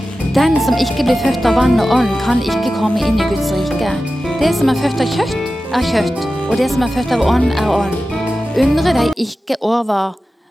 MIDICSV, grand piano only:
0, 0, Header, 1, 2, 480
1, 0, Start_track
1, 0, Key_signature, 0, "major"
1, 0, Tempo, 351083
1, 753, Time_signature, 4, 2, 24, 8
1, 12481, End_track
2, 0, Start_track
2, 0, Title_t, "Grand piano"
2, 0, Program_c, 0, 0
2, 0, Note_on_c, 0, 57, 58
2, 0, Note_on_c, 0, 62, 47
2, 0, Note_on_c, 0, 64, 67
2, 519, Note_on_c, 0, 80, 107
2, 695, Note_off_c, 0, 57, 0
2, 699, Note_off_c, 0, 62, 0
2, 702, Note_off_c, 0, 64, 0
2, 745, Note_on_c, 0, 57, 53
2, 749, Note_off_c, 0, 80, 0
2, 753, Note_on_c, 0, 62, 51
2, 760, Note_on_c, 0, 81, 103
2, 764, Note_on_c, 0, 64, 56
2, 984, Note_on_c, 0, 77, 109
2, 990, Note_off_c, 0, 81, 0
2, 1068, Note_off_c, 0, 57, 0
2, 1072, Note_off_c, 0, 62, 0
2, 1078, Note_off_c, 0, 64, 0
2, 1221, Note_off_c, 0, 77, 0
2, 1234, Note_on_c, 0, 74, 66
2, 1466, Note_off_c, 0, 74, 0
2, 1474, Note_on_c, 0, 77, 110
2, 1700, Note_on_c, 0, 53, 62
2, 1704, Note_on_c, 0, 57, 57
2, 1712, Note_on_c, 0, 59, 52
2, 1717, Note_on_c, 0, 64, 68
2, 1920, Note_off_c, 0, 77, 0
2, 2390, Note_off_c, 0, 53, 0
2, 2392, Note_off_c, 0, 57, 0
2, 2396, Note_off_c, 0, 59, 0
2, 2399, Note_off_c, 0, 64, 0
2, 2905, Note_on_c, 0, 55, 74
2, 2913, Note_on_c, 0, 67, 69
2, 3302, Note_off_c, 0, 55, 0
2, 3306, Note_off_c, 0, 67, 0
2, 3392, Note_on_c, 0, 57, 74
2, 3398, Note_on_c, 0, 69, 74
2, 3786, Note_off_c, 0, 57, 0
2, 3789, Note_off_c, 0, 69, 0
2, 3876, Note_on_c, 0, 64, 73
2, 3881, Note_on_c, 0, 76, 67
2, 4268, Note_off_c, 0, 64, 0
2, 4271, Note_off_c, 0, 76, 0
2, 4353, Note_on_c, 0, 56, 68
2, 4357, Note_on_c, 0, 68, 64
2, 4550, Note_off_c, 0, 56, 0
2, 4552, Note_off_c, 0, 68, 0
2, 4590, Note_on_c, 0, 50, 71
2, 4592, Note_on_c, 0, 62, 72
2, 4985, Note_off_c, 0, 50, 0
2, 4986, Note_off_c, 0, 62, 0
2, 5073, Note_on_c, 0, 53, 63
2, 5079, Note_on_c, 0, 65, 59
2, 5270, Note_off_c, 0, 53, 0
2, 5274, Note_off_c, 0, 65, 0
2, 5320, Note_on_c, 0, 50, 84
2, 5322, Note_on_c, 0, 62, 85
2, 5711, Note_off_c, 0, 50, 0
2, 5712, Note_off_c, 0, 62, 0
2, 5798, Note_on_c, 0, 53, 68
2, 5799, Note_on_c, 0, 65, 68
2, 5993, Note_off_c, 0, 53, 0
2, 5994, Note_off_c, 0, 65, 0
2, 6029, Note_on_c, 0, 56, 71
2, 6029, Note_on_c, 0, 68, 70
2, 6228, Note_off_c, 0, 56, 0
2, 6228, Note_off_c, 0, 68, 0
2, 6275, Note_on_c, 0, 48, 78
2, 6278, Note_on_c, 0, 60, 86
2, 6668, Note_off_c, 0, 48, 0
2, 6670, Note_off_c, 0, 60, 0
2, 6756, Note_on_c, 0, 52, 79
2, 6759, Note_on_c, 0, 64, 72
2, 7149, Note_off_c, 0, 52, 0
2, 7150, Note_off_c, 0, 64, 0
2, 7231, Note_on_c, 0, 55, 68
2, 7231, Note_on_c, 0, 67, 71
2, 7626, Note_off_c, 0, 55, 0
2, 7626, Note_off_c, 0, 67, 0
2, 7719, Note_on_c, 0, 60, 75
2, 7719, Note_on_c, 0, 72, 68
2, 8110, Note_off_c, 0, 60, 0
2, 8111, Note_off_c, 0, 72, 0
2, 8202, Note_on_c, 0, 59, 68
2, 8205, Note_on_c, 0, 71, 70
2, 8396, Note_off_c, 0, 59, 0
2, 8397, Note_off_c, 0, 71, 0
2, 8437, Note_on_c, 0, 50, 67
2, 8440, Note_on_c, 0, 62, 74
2, 8830, Note_off_c, 0, 50, 0
2, 8831, Note_off_c, 0, 62, 0
2, 8918, Note_on_c, 0, 55, 54
2, 8923, Note_on_c, 0, 67, 62
2, 9113, Note_off_c, 0, 55, 0
2, 9116, Note_off_c, 0, 67, 0
2, 9159, Note_on_c, 0, 49, 90
2, 9161, Note_on_c, 0, 61, 82
2, 9550, Note_off_c, 0, 49, 0
2, 9552, Note_off_c, 0, 61, 0
2, 9635, Note_on_c, 0, 52, 69
2, 9643, Note_on_c, 0, 64, 63
2, 9831, Note_off_c, 0, 52, 0
2, 9836, Note_off_c, 0, 64, 0
2, 9875, Note_on_c, 0, 55, 68
2, 9878, Note_on_c, 0, 67, 69
2, 10071, Note_off_c, 0, 55, 0
2, 10073, Note_off_c, 0, 67, 0
2, 10122, Note_on_c, 0, 50, 72
2, 10124, Note_on_c, 0, 62, 80
2, 10512, Note_off_c, 0, 50, 0
2, 10513, Note_off_c, 0, 62, 0
2, 10602, Note_on_c, 0, 53, 74
2, 10602, Note_on_c, 0, 65, 74
2, 10992, Note_off_c, 0, 53, 0
2, 10992, Note_off_c, 0, 65, 0
2, 11087, Note_on_c, 0, 57, 71
2, 11088, Note_on_c, 0, 69, 70
2, 11475, Note_off_c, 0, 57, 0
2, 11475, Note_off_c, 0, 69, 0
2, 11568, Note_on_c, 0, 62, 70
2, 11570, Note_on_c, 0, 74, 69
2, 11955, Note_off_c, 0, 62, 0
2, 11957, Note_off_c, 0, 74, 0
2, 12041, Note_on_c, 0, 56, 68
2, 12045, Note_on_c, 0, 68, 71
2, 12234, Note_off_c, 0, 56, 0
2, 12237, Note_off_c, 0, 68, 0
2, 12286, Note_on_c, 0, 61, 70
2, 12288, Note_on_c, 0, 49, 72
2, 12481, Note_off_c, 0, 49, 0
2, 12481, Note_off_c, 0, 61, 0
2, 12481, End_track
0, 0, End_of_file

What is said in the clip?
Den som ikke blir født av vann og ånd, kan ikke komme inn i Guds rike. Det som er født av kjøtt, er kjøtt, og det som er født av ånd, er ånd. Undre deg ikke over